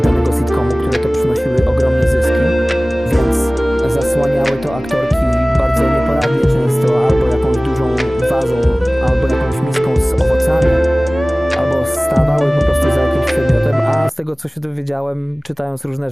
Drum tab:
HH |xxxxxxxxxxx-xxox|xxxxxxxxxxx-xx-x|xxxxxxxxxxxxxxox|xxxxxxxxxxx-xx-x|
CP |----x-------x---|----x-------x---|----x-------x---|----x-------x---|
BD |o------o-o----o-|-------o-o---o--|o------o-o---oo-|o------o-o---o--|